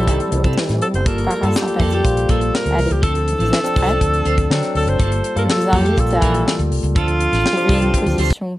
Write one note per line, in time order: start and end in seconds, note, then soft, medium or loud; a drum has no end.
0.00 1.05 G3 medium
0.00 1.08 C4 medium
0.00 1.08 E4 medium
0.00 1.07 G4 medium
0.00 0.51 A4 medium
0.00 1.06 A4 medium
0.00 1.07 C5 medium
0.07 0.18 C2 medium
0.07 0.27 C4 medium
0.07 0.19 G4 medium
0.07 0.18 A4 medium
0.07 kick medium
0.07 closed hi-hat loud
0.20 muted clean electric guitar stroke soft
0.20 closed hi-hat soft
0.32 0.42 C2 medium
0.32 muted clean electric guitar stroke soft
0.32 closed hi-hat medium
0.44 0.54 C3 medium
0.44 0.56 C4 soft
0.44 0.56 G4 medium
0.44 0.56 A4 medium
0.44 kick medium
0.44 closed hi-hat soft
0.57 muted clean electric guitar stroke soft
0.57 snare medium
0.69 0.79 A2 medium
0.69 muted clean electric guitar stroke soft
0.69 snare soft
0.69 closed hi-hat soft
0.82 0.88 A4 medium
0.82 closed hi-hat medium
0.94 1.06 F#1 medium
0.94 1.09 C5 medium
0.94 muted clean electric guitar stroke soft
0.94 closed hi-hat soft
1.05 1.26 G1 medium
1.05 1.35 G3 medium
1.05 1.35 A#3 medium
1.05 1.26 A#3 medium
1.05 1.35 F4 medium
1.05 1.18 F4 medium
1.05 1.35 A4 medium
1.05 1.17 A4 medium
1.05 1.46 A#4 medium
1.05 kick loud
1.05 closed hi-hat medium
1.18 muted clean electric guitar stroke soft
1.18 closed hi-hat soft
1.30 muted clean electric guitar stroke soft
1.30 closed hi-hat medium
1.42 1.53 G2 medium
1.42 1.91 G3 medium
1.42 1.91 A#3 medium
1.42 1.54 A#3 soft
1.42 1.91 F4 medium
1.42 1.54 F4 soft
1.42 1.55 A4 medium
1.42 1.92 A4 medium
1.42 1.58 A4 medium
1.42 closed hi-hat soft
1.55 1.93 G4 loud
1.55 muted clean electric guitar stroke soft
1.55 snare loud
1.67 muted clean electric guitar stroke soft
1.67 closed hi-hat soft
1.79 2.00 F2 medium
1.79 1.91 A#3 medium
1.79 1.91 F4 medium
1.79 1.90 A4 medium
1.79 kick medium
1.79 open hi-hat medium
1.91 2.03 A#3 soft
1.91 2.03 F4 medium
1.91 2.32 G4 medium
1.91 2.03 A4 medium
1.91 closed hi-hat soft
2.03 2.25 A#1 medium
2.03 2.82 G3 medium
2.03 2.82 A#3 medium
2.03 2.82 F4 medium
2.03 2.82 C5 medium
2.03 muted clean electric guitar stroke soft
2.03 kick medium
2.03 closed hi-hat medium
2.16 muted clean electric guitar stroke soft
2.16 closed hi-hat soft
2.29 2.49 A#1 medium
2.29 2.48 A#3 medium
2.29 2.41 F4 medium
2.29 2.56 A4 medium
2.29 2.40 A#4 medium
2.29 kick medium
2.29 closed hi-hat medium
2.41 muted clean electric guitar stroke soft
2.41 closed hi-hat soft
2.53 2.94 A#4 medium
2.53 muted clean electric guitar stroke soft
2.53 snare loud
2.65 2.76 D2 medium
2.65 muted clean electric guitar stroke soft
2.65 closed hi-hat soft
2.78 2.88 C2 medium
2.78 open hi-hat medium
2.90 3.01 C#2 medium
2.90 3.03 G4 medium
2.90 muted clean electric guitar stroke soft
2.90 closed hi-hat soft
3.02 3.33 D2 medium
3.02 3.51 F3 medium
3.02 3.22 C4 medium
3.02 3.51 C4 medium
3.02 3.51 D4 medium
3.02 3.14 F4 medium
3.02 3.13 A4 medium
3.02 3.52 A4 medium
3.02 4.71 A4 loud
3.02 kick loud
3.02 closed hi-hat medium
3.14 muted clean electric guitar stroke soft
3.14 closed hi-hat soft
3.26 muted clean electric guitar stroke soft
3.26 closed hi-hat medium
3.38 3.50 A1 medium
3.38 3.50 C4 soft
3.38 3.50 F4 medium
3.38 3.51 A4 medium
3.38 closed hi-hat soft
3.51 muted clean electric guitar stroke soft
3.51 snare loud
3.64 3.74 F3 medium
3.64 3.74 C4 medium
3.64 3.74 D4 medium
3.64 3.74 A4 medium
3.64 muted clean electric guitar stroke soft
3.64 closed hi-hat soft
3.76 3.97 C2 medium
3.76 4.50 F3 medium
3.76 3.88 C4 medium
3.76 4.49 C4 medium
3.76 4.50 D4 medium
3.76 3.88 F4 medium
3.76 3.87 A4 medium
3.76 4.50 A4 medium
3.76 kick medium
3.76 open hi-hat medium
3.88 3.99 C4 soft
3.88 4.00 F4 medium
3.88 4.00 A4 medium
3.88 closed hi-hat soft
4.01 4.22 D2 medium
4.01 muted clean electric guitar stroke soft
4.01 kick medium
4.01 closed hi-hat medium
4.13 muted clean electric guitar stroke soft
4.13 closed hi-hat soft
4.25 4.46 D2 medium
4.25 4.45 C4 medium
4.25 4.37 F4 medium
4.25 4.37 C5 medium
4.25 closed hi-hat medium
4.37 muted clean electric guitar stroke soft
4.37 kick medium
4.37 closed hi-hat soft
4.50 4.60 D3 medium
4.50 4.89 F#3 loud
4.50 4.90 C4 medium
4.50 4.90 D4 medium
4.50 4.90 A4 medium
4.50 muted clean electric guitar stroke soft
4.50 snare loud
4.62 muted clean electric guitar stroke soft
4.62 snare soft
4.62 closed hi-hat soft
4.75 4.85 D2 medium
4.75 4.90 A4 medium
4.75 open hi-hat medium
4.87 4.97 F#1 medium
4.87 5.37 C5 medium
4.87 muted clean electric guitar stroke soft
4.87 closed hi-hat soft
4.99 5.20 G1 loud
4.99 5.28 G3 medium
4.99 5.19 A#3 medium
4.99 5.28 A#3 medium
4.99 5.28 F4 medium
4.99 5.11 F4 loud
4.99 5.29 A4 medium
4.99 5.10 A4 medium
4.99 kick loud
4.99 closed hi-hat medium
5.12 muted clean electric guitar stroke soft
5.12 closed hi-hat soft
5.24 muted clean electric guitar stroke soft
5.24 closed hi-hat medium
5.36 5.46 G2 medium
5.36 5.84 G3 medium
5.36 5.85 A#3 medium
5.36 5.47 A#3 soft
5.36 5.85 F4 medium
5.36 5.47 F4 medium
5.36 5.48 A4 medium
5.36 5.85 A4 medium
5.36 5.43 A#4 medium
5.36 closed hi-hat medium
5.48 5.77 A4 medium
5.48 muted clean electric guitar stroke soft
5.48 snare loud
5.60 muted clean electric guitar stroke soft
5.60 closed hi-hat medium
5.73 5.93 F2 medium
5.73 5.85 A#3 medium
5.73 5.85 F4 medium
5.73 6.02 G4 medium
5.73 5.84 A4 medium
5.73 kick medium
5.73 open hi-hat medium
5.85 5.96 A#3 medium
5.85 5.97 F4 medium
5.85 5.97 A4 medium
5.85 closed hi-hat soft
5.97 6.18 A#1 medium
5.97 6.75 G3 medium
5.97 6.75 A#3 medium
5.97 6.75 F4 medium
5.97 6.75 G4 medium
5.97 6.70 A4 medium
5.97 muted clean electric guitar stroke soft
5.97 kick medium
5.97 closed hi-hat medium
6.10 muted clean electric guitar stroke soft
6.10 closed hi-hat soft
6.21 6.42 A#1 medium
6.21 6.41 A#3 medium
6.21 6.33 F4 medium
6.21 6.33 A#4 medium
6.21 kick medium
6.21 closed hi-hat medium
6.34 muted clean electric guitar stroke soft
6.34 closed hi-hat soft
6.46 muted clean electric guitar stroke soft
6.46 snare loud
6.59 6.69 D2 medium
6.59 muted clean electric guitar stroke medium
6.59 closed hi-hat soft
6.71 6.81 C2 medium
6.71 open hi-hat medium
6.83 6.94 C#2 medium
6.83 muted clean electric guitar stroke soft
6.83 closed hi-hat soft
6.95 7.26 D2 medium
6.95 7.44 F3 medium
6.95 7.44 C4 medium
6.95 7.15 C4 medium
6.95 7.44 D4 medium
6.95 7.08 F4 medium
6.95 8.33 F4 loud
6.95 7.44 A4 medium
6.95 7.07 A4 medium
6.95 kick loud
6.95 closed hi-hat medium
7.08 muted clean electric guitar stroke soft
7.08 closed hi-hat soft
7.20 muted clean electric guitar stroke soft
7.20 closed hi-hat medium
7.32 7.43 A1 medium
7.32 7.44 C4 soft
7.32 7.44 F4 soft
7.32 7.45 A4 soft
7.32 snare soft
7.32 closed hi-hat soft
7.45 muted clean electric guitar stroke soft
7.45 snare loud
7.56 7.66 F3 medium
7.56 7.67 C4 medium
7.56 7.67 D4 medium
7.56 7.67 G4 medium
7.56 muted clean electric guitar stroke soft
7.56 closed hi-hat soft
7.68 7.90 C2 medium
7.68 7.75 E3 medium
7.68 8.33 C4 medium
7.68 7.82 C4 medium
7.68 8.33 D4 medium
7.68 7.82 F4 medium
7.68 7.80 A4 medium
7.68 8.33 C5 medium
7.68 kick medium
7.68 open hi-hat medium
7.74 8.33 F3 medium
7.82 7.93 C4 soft
7.82 7.94 F4 medium
7.82 7.94 A4 medium
7.82 closed hi-hat soft
7.94 muted clean electric guitar stroke soft
7.94 kick medium
7.94 closed hi-hat medium
8.06 8.16 D2 medium
8.06 muted clean electric guitar stroke medium
8.06 closed hi-hat soft
8.18 8.28 D2 medium
8.18 8.33 C4 medium
8.18 8.31 F4 medium
8.18 8.30 C5 medium
8.18 closed hi-hat medium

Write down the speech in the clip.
nerveux autonome parasympathique. Allez, vous êtes prêts? Je vous invite à trouver une position